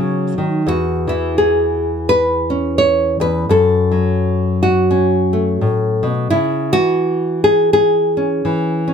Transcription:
nylon-string guitar
Already playing: C#3 F#3 D#4
0.38 D#3
0.66 E2 F#4
1.07 E3 E4
1.38 G#4
2.09 B4
2.50 C#4
2.78 C#5
3.20 E2 B4
3.49 F#2 A4
3.91 F#3
4.63 F#4
4.91 C#4
5.33 A3
5.61 A2
6.03 B2
6.30 C#3 E4
6.73 E3 F#4
7.44 G#4
7.73 G#4
8.17 C#4
8.45 E3
8.88 C#4

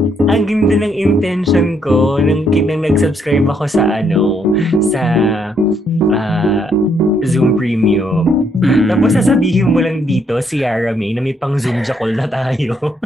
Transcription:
tine electric piano
0.20 F#2 A3 C#4 D#4 G#4
0.34 D#4 G#4
0.61 F#2 A3 C#4 D#4 G#4
1.05 F#2 A3 C#4 D#4 G#4
1.47 F#2 A3 C#4 D#4 G#4
1.90 F#2 A3 C#4 D#4 G#4
2.18 F#2 A3 C#4 D#4 G#4
2.47 F#2 A3 C#4 D#4 G#4
2.61 D#4 G#4
2.89 F#2 A3 C#4 D#4 G#4
3.32 F#2 A3 C#4 D#4 G#4
3.74 G#3 D#4 F#4
4.02 E3
4.15 G#3 D#4 F#4
4.44 G#3 D#4 F#4
4.59 E3
4.73 G#3 D#4 F#4
4.87 D#4 F#4
5.02 E3
5.15 G#3 D#4 F#4
5.57 G#3 D#4 F#4
5.87 E3
6.01 G#3 D#4 F#4
6.29 E3
6.43 G#3 D#4 F#4
6.72 G#3 D#4 F#4
6.87 E3
6.99 G#3 D#4 F#4
7.14 D#4 F#4
7.28 E3
7.41 G#3 D#4 F#4
7.83 G#3 D#4 F#4
8.12 E3
8.26 B3 C#4 D#4
8.55 B2 F#3
8.69 B3 C#4 D#4
8.96 B3 C#4 D#4
9.11 B2 F#3
9.25 B3 C#4 D#4
9.39 C#4 D#4
9.53 B2 F#3
9.67 B3 C#4 D#4
9.95 C#4 D#4
10.09 B2 F#3

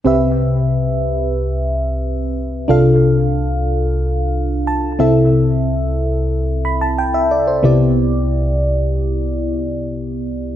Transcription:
fm electric piano
0.05 C2 C3 C4 G4 B4 E5
2.68 C2 C3 D4 F4 A4 F5
4.67 A5
4.99 C2 C3 C4 E4 A4 E5
6.65 B5
6.81 A5
6.98 G5
7.14 E5
7.31 D5
7.47 C5
7.63 C2 C3 B3 E4 G4 D5

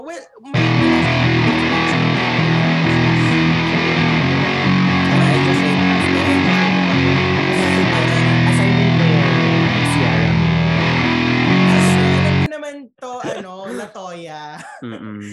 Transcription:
distorted electric guitar
0.56 E2 B2 E3
0.78 B2 E3
1.01 E2 B2 E3
1.24 B2 E3
1.47 E2 B2 E3
1.69 B2 E3
1.92 E2 B2 E3
2.15 B2 E3
2.38 E2 B2 E3
2.60 B2 E3
2.83 E2 B2 E3
3.06 B2 E3
3.28 E2 B2 E3
3.50 B2 E3
3.73 E2 B2 E3
3.96 B2 E3
4.19 F#2 C#3 F#3
4.41 C#3 F#3
4.64 F#2 C#3 F#3
4.88 C#3 F#3
5.10 F#2 C#3 F#3
5.33 C#3 F#3
5.55 F#2 C#3 F#3
5.78 C#3 F#3
6.01 F#2 C#3 F#3
6.23 C#3 F#3
6.47 F#2 C#3 F#3
6.69 C#3 F#3
6.92 F#2 C#3 F#3
7.15 C#3 F#3
7.37 F#2 C#3 F#3
7.60 C#3 F#3
7.83 E2 B2 E3
8.96 E2 B2 E3
9.19 E2 B2 E3
9.65 E2 B2 E3
10.78 E2 B2 E3
11.01 E2 B2 E3
11.46 F#2 C#3 F#3

